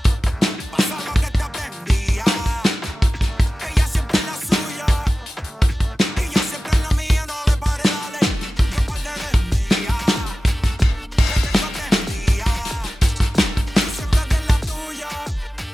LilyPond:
\new DrumStaff \with { instrumentName = "Drums" } \drummode { \time 5/4 \tempo 4 = 162 <hh bd>8 <hh bd>8 <hh sn>8 hh8 <hh sn>8 <hh sn>8 <hh bd>8 <hh bd>8 hh8 hh8 | <hh bd>8 <hh bd>8 <hh sn>8 <hh bd>8 <hh sn>8 <hh sn>8 <hh bd>8 <hh bd sn>8 <hh bd>8 hh8 | <hh bd>8 <hh bd>8 <hh sn>8 hh8 <hh sn>8 hh8 <hh bd>8 <hh bd>8 hh8 hh8 | <hh bd>8 <hh bd>8 <hh sn>8 <hh bd>8 <hh sn>8 hh8 <hh bd sn>8 <hh bd>8 <hh bd>8 hh8 |
<hh bd>8 <hh bd>8 <hh sn>8 hh8 <hh sn>8 <hh sn>8 <hh bd>8 <hh bd>8 hh8 <hh sn>8 | <hh bd>8 <hh bd>8 <hh sn>8 <hh bd>8 <hh sn>8 hh8 <hh bd>8 <hh bd sn>8 <cymc bd>4 | <cymc bd>8 <hh bd>8 <hh sn>8 hh8 <hh sn>8 hh8 <hh bd>8 <hh bd sn>8 <hh sn>8 <hh sn>8 | <hh bd>8 <hh bd sn>8 <hh sn>8 <hh bd>8 <hh sn>8 hh8 <hh bd>8 <hh bd>8 <hh bd>8 hh8 | }